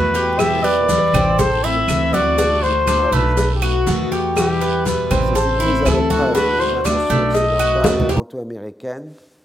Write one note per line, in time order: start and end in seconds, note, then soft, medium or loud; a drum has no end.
0.00 1.07 E2 medium
0.00 0.13 B2 medium
0.00 0.14 D#3 medium
0.00 0.14 A3 medium
0.00 0.14 B3 medium
0.00 0.13 F#4 medium
0.00 0.41 B4 loud
0.14 0.39 A3 soft
0.14 0.38 B3 soft
0.14 0.38 F#4 soft
0.14 0.63 G4 medium
0.14 cowbell medium
0.14 short guiro medium
0.14 maracas soft
0.39 0.63 B2 medium
0.39 0.63 E3 medium
0.39 0.63 G3 medium
0.39 0.63 B3 medium
0.39 0.63 E4 medium
0.39 0.65 E5 loud
0.39 cowbell loud
0.39 high conga soft
0.39 long guiro medium
0.39 claves medium
0.39 maracas medium
0.64 0.89 G3 soft
0.64 0.88 B3 soft
0.64 0.88 E4 medium
0.64 1.12 B4 medium
0.64 1.41 D5 loud
0.64 cowbell medium
0.64 high conga soft
0.64 maracas soft
0.89 1.38 B2 medium
0.89 1.38 E3 medium
0.89 1.38 G3 medium
0.89 1.39 B3 medium
0.89 1.39 E4 medium
0.89 cowbell medium
0.89 high conga medium
0.89 short guiro medium
0.89 maracas medium
1.13 1.84 A1 medium
1.13 1.38 C4 medium
1.13 cowbell medium
1.13 low conga medium
1.13 short guiro medium
1.13 claves medium
1.13 maracas soft
1.38 1.63 A4 medium
1.38 1.66 C5 loud
1.38 muted steel-string acoustic guitar stroke medium
1.38 cowbell loud
1.38 high conga soft
1.38 low conga medium
1.38 long guiro medium
1.38 maracas medium
1.63 1.88 A3 soft
1.63 1.88 C4 soft
1.63 2.12 E4 medium
1.63 1.88 E4 medium
1.63 2.15 E5 loud
1.63 high conga soft
1.63 maracas soft
1.88 3.06 D2 loud
1.88 2.12 E3 medium
1.88 2.13 A3 medium
1.88 2.13 C4 medium
1.88 2.13 E4 medium
1.88 cowbell medium
1.88 high conga soft
1.88 short guiro medium
1.88 claves medium
1.88 maracas medium
2.13 2.38 A3 soft
2.13 2.38 C4 soft
2.13 2.38 E4 medium
2.13 2.37 F#4 medium
2.13 2.65 D5 loud
2.13 high conga medium
2.13 short guiro medium
2.13 maracas soft
2.38 2.62 D3 medium
2.38 2.62 A3 medium
2.38 2.63 D4 medium
2.38 2.87 F#4 medium
2.38 2.62 F#4 medium
2.38 cowbell loud
2.38 high conga soft
2.38 long guiro medium
2.38 maracas medium
2.62 2.86 A3 soft
2.62 2.86 D4 soft
2.62 2.87 F#4 medium
2.62 3.15 C5 loud
2.62 high conga soft
2.62 maracas soft
2.87 3.36 D3 medium
2.87 3.36 A3 medium
2.87 3.36 D4 medium
2.87 3.12 D4 medium
2.87 3.36 F#4 medium
2.87 cowbell medium
2.87 high conga medium
2.87 short guiro medium
2.87 claves medium
2.87 maracas medium
3.12 3.83 B1 loud
3.12 3.61 A3 medium
3.12 3.55 B4 loud
3.12 high conga soft
3.12 short guiro medium
3.12 maracas soft
3.37 muted steel-string acoustic guitar stroke medium
3.37 cowbell loud
3.37 high conga soft
3.37 long guiro medium
3.37 maracas medium
3.55 3.65 G4 medium
3.62 3.86 A3 soft
3.62 3.86 B3 soft
3.62 4.10 F#4 medium
3.62 3.86 F#4 medium
3.62 4.11 F#4 loud
3.62 high conga soft
3.62 claves medium
3.62 maracas soft
3.86 5.05 E2 medium
3.86 4.11 B2 medium
3.86 4.11 D#3 medium
3.86 4.11 A3 medium
3.86 4.11 B3 medium
3.86 4.10 F#4 medium
3.86 cowbell medium
3.86 high conga medium
3.86 short guiro medium
3.86 maracas medium
4.12 4.36 A3 soft
4.12 4.36 B3 medium
4.12 4.36 F#4 medium
4.12 4.60 G4 medium
4.12 cowbell medium
4.12 short guiro medium
4.12 maracas soft
4.36 4.60 B2 medium
4.36 4.60 E3 medium
4.36 4.60 G3 medium
4.36 4.60 B3 medium
4.36 4.59 E4 medium
4.36 4.83 G4 loud
4.36 cowbell loud
4.36 high conga soft
4.36 long guiro medium
4.36 claves medium
4.36 maracas medium
4.60 4.85 G3 soft
4.60 4.85 B3 soft
4.60 4.85 E4 soft
4.60 5.10 B4 medium
4.60 cowbell medium
4.60 high conga soft
4.60 maracas soft
4.85 5.35 B2 medium
4.85 5.34 E3 medium
4.85 5.35 G3 medium
4.85 5.35 B3 medium
4.85 5.34 E4 medium
4.85 5.38 B4 medium
4.85 cowbell medium
4.85 high conga medium
4.85 short guiro medium
4.85 maracas medium
5.11 5.82 A1 loud
5.11 5.35 C4 medium
5.11 cowbell medium
5.11 low conga medium
5.11 short guiro medium
5.11 claves medium
5.11 maracas soft
5.35 5.60 A4 medium
5.35 5.86 C5 loud
5.35 muted steel-string acoustic guitar stroke medium
5.35 cowbell medium
5.35 high conga soft
5.35 long guiro medium
5.35 maracas medium
5.60 5.84 A3 soft
5.60 5.84 C4 medium
5.60 6.09 E4 medium
5.60 5.85 E4 medium
5.60 high conga soft
5.60 maracas soft
5.85 7.03 D2 medium
5.85 6.09 E3 medium
5.85 6.10 A3 medium
5.85 6.10 C4 medium
5.85 6.08 E4 medium
5.85 6.37 A4 medium
5.85 cowbell medium
5.85 high conga soft
5.85 short guiro medium
5.85 claves medium
5.85 maracas medium
6.10 6.34 A3 soft
6.10 6.34 C4 soft
6.10 6.34 E4 soft
6.10 6.34 F#4 medium
6.10 high conga loud
6.10 short guiro medium
6.10 maracas soft
6.34 6.59 D3 medium
6.34 6.59 A3 medium
6.34 6.59 D4 medium
6.34 6.83 F#4 medium
6.34 6.58 F#4 medium
6.34 6.62 B4 loud
6.34 cowbell loud
6.34 high conga soft
6.34 long guiro medium
6.34 maracas medium
6.59 6.83 A3 soft
6.59 6.84 D4 soft
6.59 6.83 F#4 soft
6.59 6.87 C5 medium
6.59 high conga soft
6.59 maracas soft
6.84 7.33 D3 medium
6.84 7.33 A3 medium
6.84 7.09 D4 medium
6.84 7.34 D4 medium
6.84 7.34 F#4 medium
6.84 7.36 D5 loud
6.84 cowbell medium
6.84 high conga medium
6.84 short guiro medium
6.84 claves medium
6.84 maracas medium
7.10 7.80 B1 loud
7.10 7.58 A3 medium
7.10 high conga soft
7.10 short guiro medium
7.10 maracas soft
7.34 8.09 D#5 loud
7.34 muted steel-string acoustic guitar stroke medium
7.34 cowbell loud
7.34 high conga soft
7.34 long guiro medium
7.34 maracas medium
7.58 7.83 A3 soft
7.58 7.83 B3 soft
7.58 7.83 F#4 medium
7.58 8.08 F#4 loud
7.58 high conga soft
7.58 claves medium
7.58 maracas soft
7.84 8.20 E2 medium
7.84 8.08 B2 medium
7.84 8.08 D#3 medium
7.84 8.08 A3 medium
7.84 8.08 B3 medium
7.84 8.08 F#4 medium
7.84 cowbell medium
7.84 high bongo medium
7.84 high conga medium
7.84 short guiro medium
7.84 maracas medium
8.00 low conga loud
8.09 8.20 A3 soft
8.09 8.20 B3 soft
8.09 8.20 F#4 soft
8.09 8.20 G4 medium
8.09 cowbell medium
8.09 low bongo medium
8.09 short guiro medium
8.09 maracas soft
8.17 low conga loud